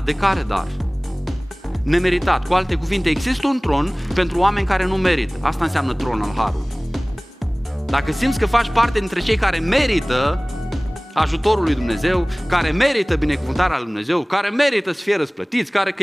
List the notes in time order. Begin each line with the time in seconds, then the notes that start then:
0.09 E1, open hi-hat, shaker
0.23 shaker
0.33 kick, snare, shaker
0.46 shaker
0.57 F#1, cross-stick, open hi-hat, shaker
0.70 shaker
0.80 kick, shaker
0.93 shaker
1.04 F#1, open hi-hat, shaker
1.17 shaker
1.27 F#1, kick, snare, shaker
1.41 shaker
1.51 cross-stick, open hi-hat, shaker
1.64 F#1, shaker
1.75 kick, shaker
1.88 F#1, shaker
1.98 open hi-hat, shaker
2.11 shaker
2.22 F#1, kick, snare, shaker
2.35 shaker
2.45 cross-stick, open hi-hat, shaker
2.59 shaker
2.69 F#1, kick, shaker
2.82 shaker
2.93 F#1, open hi-hat, shaker
3.06 shaker
3.16 F#1, kick, snare, shaker
3.30 F#1, shaker
3.40 cross-stick, open hi-hat, shaker
3.53 shaker
3.63 F#1, kick, shaker
3.77 shaker
3.87 E1, open hi-hat, shaker
4.00 shaker
4.11 kick, snare, shaker
4.24 shaker
4.34 F#1, cross-stick, open hi-hat, shaker
4.48 shaker
4.58 kick, shaker
4.71 shaker
4.82 F#1, open hi-hat, shaker
4.95 shaker
5.05 F#1, kick, snare, shaker
5.19 F#1, shaker
5.29 open hi-hat, shaker
5.42 shaker
5.53 shaker
5.66 F#2, shaker
5.76 open hi-hat, shaker
5.89 F#1, shaker
6.00 snare, shaker
6.13 F#1, shaker
6.23 snare, open hi-hat, shaker
6.37 snare, shaker
6.47 E1, kick, crash, shaker
6.60 shaker
6.71 E1, open hi-hat, shaker
6.84 shaker
6.94 E1, kick, snare, shaker
7.07 E1, shaker
7.18 cross-stick, open hi-hat, shaker
7.31 shaker
7.42 E1, kick, shaker
7.55 shaker
7.65 D2, open hi-hat, shaker
7.78 shaker
7.89 kick, snare, shaker
8.02 G3 F#4 E5, shaker
8.12 E1, cross-stick, open hi-hat, shaker
8.26 G3 F#4 F#5, shaker
8.36 kick, shaker
8.49 shaker
8.60 E1, open hi-hat, shaker
8.73 shaker
8.83 E1, kick, snare, shaker
8.97 shaker
9.07 open hi-hat, shaker
9.20 E1, shaker
9.31 kick, shaker
9.44 E1, shaker
9.54 open hi-hat, shaker
9.67 shaker
9.78 E1, kick, snare, shaker
9.91 G3 F#4 E5, shaker
10.02 cross-stick, open hi-hat, shaker
10.15 G3 F#4 F#5, shaker
10.25 E1, kick, shaker
10.39 shaker
10.49 E1, open hi-hat, shaker
10.62 shaker
10.72 E1, kick, snare, shaker
10.86 E1, shaker
10.96 cross-stick, open hi-hat, shaker
11.09 shaker
11.20 E1, kick, shaker
11.33 shaker
11.43 D2, open hi-hat, shaker
11.56 shaker
11.67 kick, snare, shaker
11.80 G3 F#4 E5, shaker
11.90 E1, cross-stick, open hi-hat, shaker
12.04 G3 F#4 F#5, shaker
12.14 kick, shaker
12.27 shaker
12.38 E1, open hi-hat, shaker
12.51 shaker
12.61 E1, kick, snare, shaker
12.74 shaker
12.85 open hi-hat, shaker
12.98 shaker
13.08 kick, shaker
13.22 D2, shaker
13.32 open hi-hat, shaker
13.45 shaker
13.55 E1, kick, snare, shaker
13.69 G3 F#4 E5, shaker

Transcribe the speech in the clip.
De care dar? Nemeritat. Cu alte cuvinte, există un tron pentru oameni care nu merită. Asta înseamnă tron al Harului. Dacă simți că faci parte dintre cei care merită ajutorul lui Dumnezeu, care merită binecuvântarea lui Dumnezeu, care merită să fie răsplătiți, care că